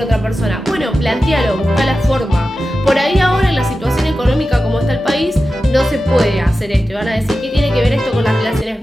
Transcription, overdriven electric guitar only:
1.23 1.41 A4 medium
1.41 1.58 C5 loud
1.58 1.76 D5 loud
1.77 1.94 C5 loud
1.95 2.12 D5 loud
2.13 2.18 C5 medium
2.31 2.57 A4 medium
2.58 2.86 C5 medium
2.86 3.05 A4 medium
3.05 3.22 G4 medium
3.23 3.75 G4 medium
4.27 5.60 D5 loud
5.65 5.82 C5 loud
5.82 6.33 D5 loud
7.30 7.58 C5 medium
7.58 7.85 D5 loud
7.86 8.13 C5 loud
8.12 8.62 A4 medium

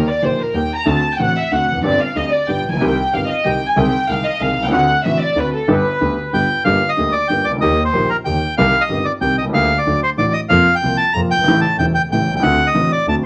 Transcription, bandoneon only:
6.34 6.64 G5 medium
6.65 6.90 F5 medium
6.89 7.14 D#5 medium
7.12 7.28 D5 medium
7.28 7.45 G5 medium
7.44 7.52 D5 medium
7.61 7.84 D#5 medium
7.85 8.10 C5 medium
8.10 8.17 A#4 medium
8.25 8.55 G5 medium
8.57 8.82 F5 medium
8.81 9.06 D#5 medium
9.05 9.12 D5 medium
9.21 9.36 G5 medium
9.38 9.45 D#5 medium
9.54 9.79 F5 medium
9.78 10.01 D5 medium
10.03 10.10 C5 medium
10.18 10.33 D5 medium
10.33 10.41 D#5 medium
10.49 10.75 F5 medium
10.75 10.97 G5 medium
10.97 11.13 A5 medium
11.13 11.21 A#5 medium
11.31 11.61 G5 medium
11.61 11.77 A5 medium
11.79 11.86 G5 medium
11.95 12.02 G5 medium
12.12 12.35 G5 medium
12.36 12.43 G5 medium
12.42 12.67 F#5 medium
12.67 12.92 D#5 medium
12.92 13.06 D5 medium
13.09 13.16 A5 medium

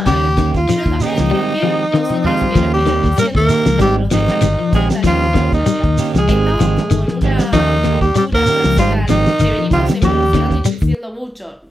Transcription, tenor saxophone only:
0.07 0.52 G4 loud
0.57 1.04 F4 medium
1.02 2.26 D#4 medium
2.26 2.70 F4 medium
2.74 3.15 G4 loud
3.19 3.26 A#4 loud
3.36 3.78 A#4 loud
3.82 3.95 G4 loud
4.13 4.71 D#4 loud
4.75 4.89 G#4 medium
5.07 5.51 F4 loud
5.54 6.12 D#4 medium
6.18 7.20 G#4 medium
7.53 7.98 D#4 loud
8.01 8.14 G4 loud
8.17 8.25 G4 loud
8.35 8.76 A#4 loud
8.79 8.93 F4 loud
9.10 9.68 D#4 loud
9.73 9.87 F4 medium
10.05 10.62 G4 loud

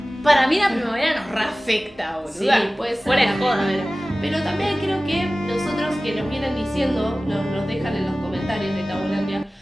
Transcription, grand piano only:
0.00 0.28 C2 soft
0.30 1.36 G4 soft
0.30 1.36 D#5 soft
0.30 1.37 C6 soft
1.40 2.47 G4 soft
1.40 2.47 D#5 soft
1.40 2.47 C6 soft
2.50 3.03 G4 soft
2.50 3.03 D#5 soft
2.50 3.03 C6 soft
3.06 3.58 G1 soft
3.06 3.58 G2 soft
3.58 4.07 G3 soft
3.58 4.07 A#3 soft
3.58 4.07 D4 soft
4.10 4.60 G1 soft
4.10 4.60 G2 soft
4.61 5.09 G3 soft
4.61 5.10 A#3 soft
4.61 5.10 D4 soft
5.12 5.64 G1 soft
5.12 5.64 G2 soft
5.65 6.15 G3 soft
5.65 6.16 A#3 soft
5.65 6.16 D4 soft
6.19 6.72 D1 soft
6.19 6.72 D2 soft
6.74 7.24 F#3 soft
6.74 7.24 C4 soft
6.74 7.25 D4 soft
7.27 7.79 D1 soft
7.27 7.79 D2 soft
7.81 8.31 F#3 soft
7.81 8.31 C4 soft
7.81 8.31 D4 soft
8.35 8.91 G1 soft
8.35 8.91 G2 soft
8.93 9.43 G3 soft
8.93 9.43 A#3 soft
8.93 9.43 D4 soft

